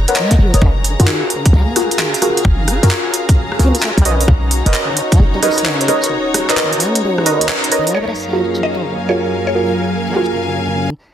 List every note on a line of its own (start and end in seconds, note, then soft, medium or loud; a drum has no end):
0.00 1.24 D#4 medium
0.00 1.70 C#5 medium
0.00 8.80 A#5 medium
0.08 0.14 A#4 loud
0.08 0.14 B4 medium
0.08 0.14 C#5 medium
0.08 0.14 F#5 loud
0.08 closed hi-hat medium
0.16 0.29 A#4 medium
0.16 0.29 B4 medium
0.16 0.29 C#5 medium
0.16 0.29 D#5 medium
0.16 clap loud
0.31 kick medium
0.31 closed hi-hat soft
0.39 0.51 F#1 medium
0.54 0.60 F#1 medium
0.54 0.61 A#4 medium
0.54 0.61 B4 medium
0.54 0.61 C#5 medium
0.54 0.61 D#5 medium
0.54 closed hi-hat medium
0.62 0.96 F#1 loud
0.62 7.91 C#4 medium
0.62 4.02 G#4 medium
0.62 4.94 G#4 medium
0.62 4.02 F5 medium
0.62 kick loud
0.84 open hi-hat medium
1.00 1.06 F#2 medium
1.00 1.74 F4 medium
1.00 1.74 F#4 medium
1.00 1.74 G#4 medium
1.00 1.74 A#4 loud
1.00 closed hi-hat medium
1.07 clap loud
1.12 4.66 F5 medium
1.30 open hi-hat medium
1.46 kick loud
1.46 closed hi-hat medium
1.53 1.66 C#2 medium
1.76 2.20 F4 medium
1.76 2.20 F#4 medium
1.76 2.20 G#4 medium
1.76 2.20 A#4 medium
1.76 cross-stick medium
1.76 open hi-hat loud
1.91 closed hi-hat medium
1.99 clap loud
2.14 closed hi-hat medium
2.22 2.40 F4 medium
2.22 2.40 F#4 medium
2.22 2.40 G#4 medium
2.22 2.40 A#4 loud
2.22 cross-stick medium
2.22 open hi-hat loud
2.37 closed hi-hat medium
2.45 2.79 F#1 loud
2.45 kick loud
2.68 cross-stick medium
2.68 open hi-hat loud
2.83 2.89 F#2 medium
2.83 3.58 F4 medium
2.83 3.58 F#4 medium
2.83 3.58 G#4 medium
2.83 3.58 A#4 loud
2.83 closed hi-hat medium
2.91 clap loud
3.14 open hi-hat loud
3.29 kick loud
3.29 closed hi-hat medium
3.52 cross-stick medium
3.59 3.72 C#2 medium
3.59 4.03 F4 medium
3.59 4.03 F#4 medium
3.59 4.03 G#4 medium
3.59 4.03 A#4 loud
3.59 open hi-hat loud
3.75 closed hi-hat medium
3.82 clap loud
3.98 4.26 B1 medium
3.98 kick medium
3.98 closed hi-hat medium
4.05 7.91 D#4 medium
4.05 9.32 D#4 medium
4.05 7.91 F#4 medium
4.05 4.23 A#4 medium
4.05 4.23 B4 medium
4.05 4.23 C#5 medium
4.05 4.23 D#5 loud
4.05 open hi-hat loud
4.21 open hi-hat medium
4.28 4.62 B1 medium
4.28 kick loud
4.47 9.32 C#5 medium
4.51 open hi-hat loud
4.66 4.72 F#1 medium
4.66 5.41 A#4 medium
4.66 5.41 B4 medium
4.66 5.41 C#5 medium
4.66 5.41 D#5 loud
4.66 closed hi-hat medium
4.74 clap loud
4.97 open hi-hat loud
5.12 kick loud
5.12 closed hi-hat medium
5.20 5.32 F#1 loud
5.43 5.87 A#4 medium
5.43 5.87 B4 medium
5.43 5.87 C#5 medium
5.43 5.87 D#5 medium
5.43 cross-stick medium
5.43 open hi-hat loud
5.58 closed hi-hat medium
5.65 clap loud
5.81 closed hi-hat medium
5.88 6.07 A#4 medium
5.88 6.06 B4 medium
5.88 6.06 C#5 medium
5.88 6.07 D#5 loud
5.88 cross-stick medium
5.88 open hi-hat loud
6.04 closed hi-hat medium
6.34 cross-stick medium
6.34 open hi-hat loud
6.49 7.24 A#4 medium
6.49 7.24 B4 medium
6.49 7.24 C#5 medium
6.49 7.24 D#5 loud
6.49 clap medium
6.49 closed hi-hat medium
6.57 clap loud
6.73 closed hi-hat soft
6.80 open hi-hat loud
6.95 closed hi-hat medium
7.18 cross-stick medium
7.26 7.70 A#4 medium
7.26 7.70 B4 medium
7.26 7.70 C#5 medium
7.26 7.70 D#5 loud
7.26 open hi-hat loud
7.41 closed hi-hat medium
7.49 clap loud
7.64 closed hi-hat medium
7.72 7.90 A#4 medium
7.72 7.90 B4 medium
7.72 7.90 C#5 medium
7.72 7.90 D#5 loud
7.72 open hi-hat loud
7.87 open hi-hat medium
7.94 10.90 F#2 medium
7.94 10.90 F#3 medium
7.94 10.90 A#3 medium
7.94 10.90 C#4 medium
7.94 10.90 G#4 medium
7.94 8.14 C#5 medium
7.94 10.90 F5 medium
7.94 crash medium
8.10 10.90 A#4 medium
8.17 10.90 F5 medium
8.33 9.07 F4 medium
8.33 9.07 F#4 medium
8.33 9.07 G#4 medium
8.33 9.07 A#4 medium
8.63 8.87 D#5 medium
8.93 10.90 G#5 medium
9.09 9.53 F4 medium
9.09 9.53 F#4 medium
9.09 9.53 G#4 medium
9.09 9.53 A#4 medium
9.09 9.28 C#5 medium
9.47 9.63 C#5 medium
9.55 9.73 F4 medium
9.55 9.73 F#4 medium
9.55 9.73 G#4 medium
9.55 9.73 A#4 medium
10.16 10.90 F4 medium
10.16 10.90 F#4 medium
10.16 10.90 G#4 medium
10.16 10.90 A#4 medium